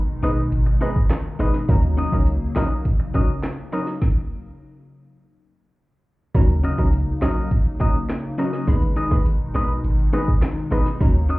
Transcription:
Already playing: B2 D#3 G#3 D#4
0.23 A#1 G#3 B3 D#4 G#4 B4 D#5, closed hi-hat
0.52 G#1, closed hi-hat
0.66 muted clean electric guitar stroke, closed hi-hat
0.81 G#3 B3 D#4 G#4 B4 D#5, closed hi-hat
0.96 kick
1.10 cross-stick, snare, clap, closed hi-hat
1.39 G#1 G#3 B3 D#4 G#4 B4 D#5, closed hi-hat
1.54 snare
1.69 D#2 C#3 F#3 A#3 C#4 D#4 A#4, kick, closed hi-hat
1.83 closed hi-hat
1.97 C#4 F#4 A#4 D#5, closed hi-hat
2.12 C#2 F#3 C#4 D#4 A#4, kick
2.27 closed hi-hat
2.56 A#1 F#3 C#4 D#4 F#4 A#4 D#5, snare, clap, closed hi-hat
2.85 kick, closed hi-hat
3.00 muted clean electric guitar stroke, closed hi-hat
3.14 F#3 C#4 D#4 F#4 A#4 D#5, kick, closed hi-hat
3.43 cross-stick, snare, clap, closed hi-hat
3.72 F#3 C#4 D#4 F#4 A#4 D#5, closed hi-hat
3.87 muted clean electric guitar stroke, snare
4.02 kick, snare
6.34 D#2 C#3 F#3 A#3 C#4 D#4 A#4, kick, closed hi-hat
6.49 closed hi-hat
6.63 C#4 F#4 A#4 D#5, closed hi-hat
6.78 C#2 F#3 C#4 D#4 A#4, kick
6.93 closed hi-hat
7.22 A#1 F#3 C#4 D#4 F#4 A#4 D#5, snare, clap, closed hi-hat
7.36 C#4 F#4 A#4 D#5
7.51 kick, closed hi-hat
7.66 closed hi-hat
7.80 F#3 C#4 D#4 F#4 A#4 D#5, kick, closed hi-hat
8.10 cross-stick, snare, clap, closed hi-hat
8.38 F#3 C#4 D#4 F#4 A#4 D#5, closed hi-hat
8.53 C#4 F#4 A#4 D#5, snare
8.67 G#1 B2 D#3 G#3 B3 D#4 B4, kick, closed hi-hat
8.82 closed hi-hat
8.96 D#4 G#4 B4 D#5, closed hi-hat
9.11 G#1 G#3 B3 D#4 B4, kick
9.26 closed hi-hat
9.54 A#1 G#3 B3 D#4 G#4 B4 D#5, closed hi-hat
9.84 G#1, closed hi-hat
9.99 closed hi-hat
10.13 G#3 B3 D#4 G#4 B4 D#5, closed hi-hat
10.28 kick
10.42 cross-stick, snare, clap, closed hi-hat
10.71 G#1 G#3 B3 D#4 G#4 B4 D#5, closed hi-hat
10.86 snare
11.00 D#2 C#3 F#3 A#3 C#4 D#4 A#4, kick, closed hi-hat
11.15 closed hi-hat
11.29 C#4 F#4 A#4 D#5, closed hi-hat

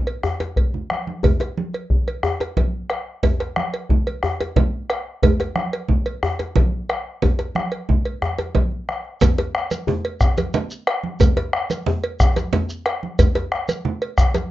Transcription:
0.07 cowbell, djembe slap
0.23 bombo rim, djembe bass
0.40 bombo rim, cowbell, djembe slap, djembe tone
0.56 bombo low, cowbell, djembe slap, low conga
0.74 djembe slap, low conga
0.90 bombo rim, high conga
1.07 high conga
1.23 bombo low, cowbell, high conga, djembe bass, low conga
1.40 bombo rim, cowbell, djembe slap, djembe tone
1.57 high conga
1.74 cowbell, djembe slap
1.90 bombo low, high conga
2.07 cowbell, high conga
2.23 bombo rim, djembe bass
2.40 cowbell, djembe slap, djembe tone
2.57 bombo low, cowbell, high conga, low conga
2.90 bombo rim, cowbell
3.23 bombo low, cowbell, high conga, low conga, djembe bass
3.40 bombo rim, cowbell, djembe slap
3.56 bombo rim, high conga
3.74 cowbell, djembe slap
3.89 bombo low, high conga, low conga
4.07 cowbell, high conga
4.23 bombo rim, djembe bass
4.41 cowbell, djembe slap, djembe tone
4.56 bombo rim, bombo low, cowbell, high conga, low conga
4.90 bombo rim, cowbell
5.23 bombo low, cowbell, high conga, low conga, djembe bass
5.40 bombo rim, cowbell, djembe slap, djembe tone
5.55 bombo rim, high conga
5.73 cowbell, djembe slap
5.88 bombo low, high conga, low conga
6.06 cowbell, high conga
6.23 bombo rim, djembe bass
6.39 cowbell, djembe slap, djembe tone
6.56 bombo rim, bombo low, cowbell, high conga, low conga
6.89 bombo rim, cowbell
7.22 bombo rim, bombo low, cowbell, high conga, low conga, djembe bass
7.39 cowbell, djembe slap, djembe tone
7.55 bombo rim, high conga
7.72 cowbell
7.89 bombo low, low conga
8.05 cowbell, djembe slap
8.22 bombo rim, djembe slap, high conga, djembe bass
8.38 cowbell, djembe slap, high conga, djembe tone
8.55 bombo low, cowbell, high conga, low conga
8.71 high conga
8.89 bombo rim, high conga
9.05 bombo rim
9.21 bombo rim, bombo low, cowbell, djembe slap, low conga, djembe bass, shekere
9.38 cowbell, djembe slap, djembe tone, high conga
9.55 bombo rim
9.71 cowbell, djembe slap, high conga, shekere
9.87 bombo rim, djembe bass, low conga
10.05 cowbell
10.21 bombo rim, bombo low, djembe slap, shekere
10.37 cowbell, djembe slap, djembe tone, high conga, shekere
10.54 cowbell, djembe slap, high conga, low conga, shekere
10.71 djembe slap, shekere
10.87 bombo rim, cowbell
11.03 high conga
11.20 bombo rim, bombo low, cowbell, djembe slap, low conga, djembe bass, shekere
11.37 cowbell, djembe slap, high conga, djembe tone
11.53 bombo rim
11.70 cowbell, djembe slap, high conga, shekere
11.86 bombo rim, low conga, djembe bass
12.04 cowbell
12.20 bombo rim, bombo low, djembe slap, shekere
12.36 cowbell, djembe slap, high conga, djembe tone, shekere
12.53 cowbell, djembe slap, high conga, low conga, djembe bass, shekere
12.69 djembe slap, shekere
12.86 bombo rim, cowbell, djembe slap
13.03 high conga
13.19 bombo rim, bombo low, cowbell, djembe slap, low conga, djembe bass, shekere
13.35 cowbell, djembe slap, djembe tone, high conga
13.52 bombo rim
13.69 cowbell, djembe slap, high conga, shekere
13.85 bombo rim, low conga
14.02 cowbell
14.18 bombo rim, bombo low, djembe slap, shekere
14.34 cowbell, djembe slap, djembe tone, high conga, shekere

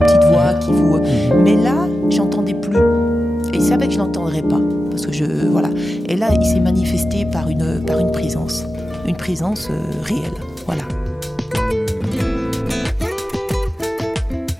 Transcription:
Already playing: D#2
0.01 D5
0.68 F3 G#3 D4
1.31 F3 G#3 D4 C5
2.02 F3 G#3 D4
2.75 D#2 A#4
3.56 F3 G#3 D4
4.43 F3 G#3 D4
5.39 F3 G#3 D4
6.27 D#1 A#1 D#5
7.84 G4 A#4
7.88 D#5

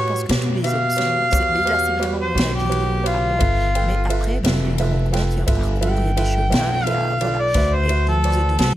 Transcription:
Already playing: A2 F#4 G4 B4 C#5
0.29 B2 F#4 G4 B4 C#5, snare, ride
0.63 F#4 G4 B4 E5 F5, ride
0.97 F#4 G4 B4 C#5, snare, ride
1.31 E2 F#4 G4 B4 C#5, kick, ride
1.65 F#4 G4 B4 C#5, ride
1.99 F#4 G4 B4 C#5, ride
2.21 C5
2.35 B1 F#4 G4 B4 C#5, ride
2.39 snare
2.55 G4
2.69 F#4 G4 B4 C#5, ride
3.03 F4 F#4 G4 B4 C#5, ride
3.39 G1 F4 A4 B4 E5, kick, ride
3.75 F4 A4 B4 G5, ride
4.09 F4 A4 B4 E5, ride
4.43 F1 F4 A4 B4 E5, snare, ride
4.78 F4 A4 B4 E5, ride
5.12 F4 A4 B4 G5, snare, ride
5.46 G1 F4 A4 B4 E5, kick, ride
5.81 F4 A4 B4 E5, ride
5.85 G5
6.16 F4 A4 B4 E5, ride
6.50 B1 F4 A4 B4 E5, snare, ride
6.84 F4 A4 B4 E5 F5, ride
7.21 F4 A4 B4 D5, ride
7.41 D5
7.54 D2 F#4 B4 C5 E5, kick, ride
7.74 C5
7.89 F#4 B4 C5 E5, ride
8.09 A4
8.24 F#4 B4 C5 D5, ride
8.58 C2 F#4 A4 B4 C5 F#5, snare, ride

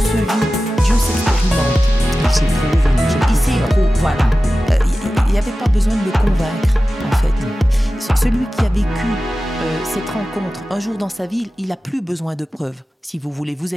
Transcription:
Already playing: E3 A3 C#4 G#4
0.05 A1 A4, open hi-hat, shaker
0.17 A3, shaker
0.29 A3, clap, ride, shaker
0.42 G#4, cross-stick, low conga, shaker
0.54 A3, open hi-hat, high conga, shaker
0.66 A3, shaker
0.78 D#3 E3 B3 F#4 G#4 B4, kick, downlifter
0.90 E1, cross-stick, clap
1.02 E2, open hi-hat
1.15 high conga
1.27 kick, clap
1.51 B1 C#5, open hi-hat
1.76 kick
1.88 high conga
2.00 E1, open hi-hat
2.24 D#5, kick, clap
2.36 cross-stick, low conga
2.47 E1, open hi-hat, high conga
2.73 kick
2.85 E1, cross-stick, clap
2.98 E2 E5, open hi-hat
3.10 high conga
3.22 kick, clap
3.46 B1, open hi-hat
3.71 D#5, kick
3.83 high conga
3.95 E1, open hi-hat
4.19 kick, clap
4.32 cross-stick, low conga
4.44 E1, open hi-hat, high conga
4.68 G#3 A3 C#4, kick
4.81 cross-stick, clap
4.93 open hi-hat
5.06 high conga
5.17 kick, clap
5.41 open hi-hat
5.66 kick
5.78 high conga
5.90 open hi-hat
6.15 kick, clap
6.27 cross-stick, low conga
6.39 open hi-hat, high conga
6.63 kick
6.76 cross-stick, clap
6.88 open hi-hat
7.00 high conga
7.12 kick, clap
7.37 open hi-hat
7.61 kick
7.73 high conga
7.85 open hi-hat
8.10 kick, clap
8.22 cross-stick, low conga
8.34 open hi-hat, high conga
8.59 E3 B3 D#4 F#4 G#4, kick, clap, impact

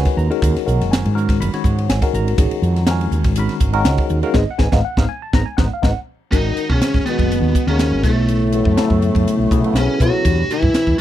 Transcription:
Already playing: D#3 G#3 C#4 F#4 B4 G#5
0.05 muted fretless electric bass stroke, kick, snare, ride
0.17 D#2 A#5, hi-hat pedal
0.30 D#3 G#3 C#4 F#4 A#4, ride
0.42 D#2, kick, hi-hat pedal, ride
0.56 muted fretless electric bass stroke, snare, ride
0.66 B1 D#3 G#3 C#4 F#4 A#4, hi-hat pedal
0.81 F#1, snare, ride
0.91 G#5, snare, hi-hat pedal, ride
1.05 G#2, ride
1.15 D#3 G#3 C#4 F#4 A#4, hi-hat pedal
1.29 kick, snare, ride
1.40 F#1 B5, hi-hat pedal, ride
1.53 D#3 G#3 C#4 F#4 C#5, snare, ride
1.64 G#2, kick, hi-hat pedal
1.79 ride
1.89 G#1 G#5, snare, hi-hat pedal, ride
2.02 D#3 G#3 C#4 F#4 A#4, kick, snare, ride
2.13 G#1 A#5, hi-hat pedal
2.28 ride
2.37 G#1 D#3 G#3 C#4 F#4 G#4, kick, hi-hat pedal, ride
2.51 muted fretless electric bass stroke, ride
2.62 F2, hi-hat pedal
2.76 snare, ride
2.87 D#3 G#3 C#4 F#4 A#4, snare, hi-hat pedal, ride
2.91 G#5
3.01 ride
3.11 D#2, hi-hat pedal
3.24 G#1, kick, snare, ride
3.36 D#3 G#3 C#4 F#4 A#4 B5, hi-hat pedal, ride
3.49 snare, ride
3.60 G#1, kick, hi-hat pedal
3.73 D#3 G#3 C#4 F#4 A#4, ride
3.85 C#2, snare, hi-hat pedal, ride
3.98 muted fretless electric bass stroke, kick, ride
4.09 D#2, hi-hat pedal
4.22 D#3 G#3 C#4 F#4 A#4 F5, ride
4.34 G#1 G#3 B3 D#4, kick, snare
4.38 D#5
4.51 F#5
4.58 G#1 G#3 B3 D#4 G#5, kick, snare
4.72 G#1 G#3 B3 D#4 F5, kick, snare
4.85 F#5
4.97 G#1 G#3 B3 D#4 F5, kick, snare
5.09 G#5
5.22 A5
5.33 G#1 G#3 B3 D#4 A#5, kick, snare
5.46 G#5
5.57 G#1 G#3 B3 D#4 F#5, kick, snare
5.73 F5
5.82 G#1 G#3 B3 D#4 F#5, kick, snare
6.32 G#1 D#3 G#3 C#4 D#4 F#4 A#4, kick, hi-hat pedal, ride
6.57 hi-hat pedal, ride
6.70 B1 C#3 C#4, kick
6.82 muted fretless electric bass stroke, snare, hi-hat pedal, ride
6.94 G#1, kick, snare
7.05 B2 D#3 G#3 B3 C#4 F#4 G#4, muted fretless electric bass stroke, hi-hat pedal, ride
7.19 F#1, kick, ride
7.32 hi-hat pedal, ride
7.41 D#2
7.55 kick, hi-hat pedal, ride
7.67 D#2 C#3 D#3 G#3 C#4 F#4 A#4, ride
7.79 snare, hi-hat pedal, ride
7.91 G#1
8.03 B1 A2 C#3 F#3 A3 B3 E4 A4, kick, snare, hi-hat pedal, ride
8.28 hi-hat pedal, ride
8.52 C#3 F#3 B3 E4 A4, hi-hat pedal, ride
8.65 F#2, kick
8.76 C#3 F#3 B3 E4 A4, muted fretless electric bass stroke, snare, hi-hat pedal, ride
8.90 F#2, kick
9.02 hi-hat pedal, ride
9.15 F#2, kick, ride
9.25 muted fretless electric bass stroke, hi-hat pedal, ride
9.38 B1
9.51 B1 C#3 F#3 B3 E4 G#4, kick, hi-hat pedal, ride
9.64 C#3 F#3 B3 E4 A4, ride
9.74 B1 C#3, snare, hi-hat pedal, ride
9.78 C#4
10.00 B2 C#3 F#3 B3 E4 F#4 A4, kick, hi-hat pedal, ride
10.10 muted fretless electric bass stroke
10.25 E2 B2 E3 A3 D4 G4, kick, hi-hat pedal, ride
10.48 E4, muted fretless electric bass stroke, hi-hat pedal, ride
10.52 E3
10.62 G2, kick
10.74 muted fretless electric bass stroke, snare, hi-hat pedal, ride
10.87 E2, kick

